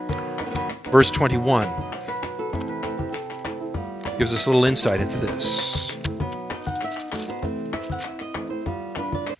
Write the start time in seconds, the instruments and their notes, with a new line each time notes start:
0.09 nylon-string guitar B2 D#3 F#3 B3 D#4 B4, cajon bass
0.39 nylon-string guitar F#3 B3 D#4 B4, cajon slap, clap
0.45 nylon-string guitar D#3 F#3 B3 D#4 B4
0.50 nylon-string guitar D#3 F#3 B3 D#4 B4
0.54 nylon-string guitar B2 D#3 F#3 B3 D#4 B4, cajon bass
0.70 muted nylon-string guitar stroke, cajon slap, clap
0.85 nylon-string guitar F#3 B3 D#4 B4, cajon slap, clap
1.00 nylon-string guitar F#3 B3 D#4 B4, cajon bass, clap
1.16 cajon bass
1.30 nylon-string guitar B2 F#3 B3 D#4 F#4, cajon bass
1.61 nylon-string guitar F#3 D#4 F#4 B4, cajon slap, clap
1.77 nylon-string guitar B3 D#4 F#4, cajon bass
1.81 nylon-string guitar D#5
1.92 nylon-string guitar C5, muted nylon-string guitar stroke, clap
2.08 nylon-string guitar B4, clap
2.22 nylon-string guitar B3 D#4 F#4, cajon slap, clap
2.38 nylon-string guitar B3 D#4 F#4 A4
2.52 nylon-string guitar C3 E3 A3 C4 E4, cajon bass, cajon slap
2.69 nylon-string guitar B4
2.83 nylon-string guitar E3 A3 C4 E4 A4, cajon slap, clap
2.98 nylon-string guitar A3 C4 E4 G4, cajon bass
3.12 nylon-string guitar A4, muted nylon-string guitar stroke, cajon slap, clap
3.30 nylon-string guitar E4, clap
3.44 nylon-string guitar A3 C4 E4, cajon slap, clap
3.60 nylon-string guitar A3 C4 E4
3.74 nylon-string guitar G3 B3 F4, cajon bass, cajon slap
4.05 nylon-string guitar B3 D5, cajon slap, clap
4.12 nylon-string guitar G3 B3 F4
4.16 nylon-string guitar G3 B3 F4
4.20 nylon-string guitar G3 B3 F4 F5, cajon bass
4.36 nylon-string guitar E5, muted nylon-string guitar stroke, clap
4.51 nylon-string guitar D5, clap
4.66 nylon-string guitar G3 A3 B3 F4, cajon slap, clap
4.82 nylon-string guitar B3 F4 C5
4.97 nylon-string guitar C3 E3 A3 C4 E4, cajon bass, cajon slap
5.13 nylon-string guitar D#5
5.28 nylon-string guitar E3 A3 C4 E4 C5, cajon slap, clap
5.35 nylon-string guitar E3 A3 C4 E4
5.39 nylon-string guitar E3 A3 C4 E4
5.44 nylon-string guitar C3 E3 A3 C4 E4 B4, cajon slap
5.57 nylon-string guitar C5, muted nylon-string guitar stroke, clap
5.73 cajon bass, clap
5.90 nylon-string guitar E3 A3 C4 E4, clap
6.05 nylon-string guitar A3 C4 E4, cajon bass
6.19 nylon-string guitar B2 F#3 B3 D#4 F#4, cajon bass
6.50 nylon-string guitar B3 D#4 F#4 D#5, cajon slap, clap
6.66 nylon-string guitar F#5, cajon bass
6.81 nylon-string guitar E5, muted nylon-string guitar stroke, clap
6.97 nylon-string guitar D#5, clap
7.12 nylon-string guitar F#3 A3 B3 D#4 F#4, cajon slap, clap
7.28 nylon-string guitar B3 D#4 F#4 C5, cajon slap
7.42 nylon-string guitar C3 E3 A3 C4 E4, cajon bass, cajon slap
7.73 nylon-string guitar A3 C4 E4 E5, cajon slap, clap
7.89 nylon-string guitar F#5, cajon bass
8.04 nylon-string guitar E5, muted nylon-string guitar stroke, clap
8.19 nylon-string guitar D#5, clap
8.35 nylon-string guitar E3 A3 C4 E4, cajon slap, clap
8.49 nylon-string guitar A3 C4 E4 C5
8.64 nylon-string guitar G3 B3 F4, cajon bass, cajon slap
8.95 nylon-string guitar G3 B3 D4 F4 B4, cajon slap, clap
9.11 nylon-string guitar B3 F4 D5, cajon bass
9.26 nylon-string guitar C5, muted nylon-string guitar stroke, clap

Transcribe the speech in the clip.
verse 21, gives us a little insight into this.